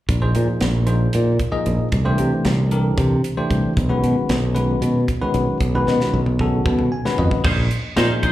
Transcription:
0.09 A#1, kick, closed hi-hat
0.22 F3 A#3 D#4 G#4 C5
0.35 A#2, closed hi-hat
0.61 A#1, snare, closed hi-hat
0.87 F3 A#3 D#4 G#4 C5, closed hi-hat
1.13 A#2, closed hi-hat
1.39 kick, closed hi-hat
1.52 F3 A#3 D#4 G#4 D#5
1.66 A#1, closed hi-hat
1.92 C2, kick, closed hi-hat
2.05 E3 A3 D4 G4 C5
2.18 C3, closed hi-hat
2.45 C2, snare, closed hi-hat
2.71 E3 D4 G4 A4 A#4, closed hi-hat
2.98 C3, kick, closed hi-hat
3.24 closed hi-hat
3.37 E3 A3 D4 G4 C5
3.51 C2, kick, closed hi-hat
3.77 B1, kick, closed hi-hat
3.89 D#3 G#3 C#4 F#4 B4
4.04 B2, closed hi-hat
4.29 B1, snare, closed hi-hat
4.54 D#3 G#3 C#4 F#4 B4, closed hi-hat
4.82 B2, closed hi-hat
5.08 kick, closed hi-hat
5.22 D#3 G#3 C#4 F#4 B4
5.34 B1, closed hi-hat
5.60 B1, kick, closed hi-hat
5.75 D#3 G#3 C#4 F#4 B4
5.87 B2, snare
6.00 snare
6.14 B1
6.26 mid tom
6.39 D#3 C#4 F#4 G#4 A4, kick
6.66 B2, kick, mid tom
6.79 mid tom
6.92 G#5
7.05 D#3 G#3 C#4 F#4 B4, snare
7.18 F2 D#5, floor tom
7.31 kick
7.44 A#1 C#4 D#4 G#4 C5, kick, crash
7.71 closed hi-hat
7.96 A#2 F3 A#3 C#4 D#4 G#4 C5, snare, closed hi-hat
8.23 A#1 D#4 G#4 C5, kick, closed hi-hat

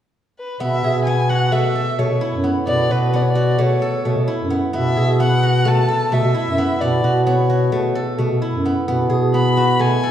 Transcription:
0.39 B4
0.60 B2 B3 E5
0.84 B2 G#4
1.05 B3 G#5
1.29 F#4 F#5
1.52 B2 A3 E5
1.75 A4
1.99 B2 A3 C#5
2.09 B2
2.21 E4
2.33 F#2
2.44 B3
2.67 B2 B3 D5
2.90 B2 F#4 B4
3.13 B3 D5
3.22 C#5
3.30 D5
3.35 F#4
3.58 B2 A3 C#5
3.82 A4
4.05 B2 A3
4.17 B2
4.28 E4
4.40 F#2
4.50 B3
4.73 B2 B3 E5
4.97 B2 G#4
5.20 B3 F#5
5.43 F#4
5.65 B2 A3 A5
5.88 A4
6.12 B2 A3 E5
6.24 B2
6.34 E4
6.47 F#2
6.58 B3
6.81 B2 B3 D5
7.03 B2 F#4
7.27 B3 C#5
7.49 F#4
7.72 B2 A3
7.95 A4
8.18 B2 A3
8.30 B2
8.42 E4
8.54 F#2
8.65 B3
8.88 B2 B3
9.10 B2 G#4
9.34 B3 B5
9.57 F#4
9.79 B2 A3 G#5
10.03 A4

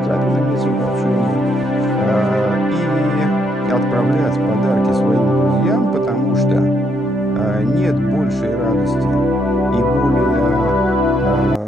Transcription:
Already playing: C3 G3 D4 E4 B4
5.55 C2
7.79 E4
8.46 B4
8.68 F#4

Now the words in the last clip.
трапезу, имеется в виду обширную, и отправлять подарки своим друзьям, потому что нет большей радости и более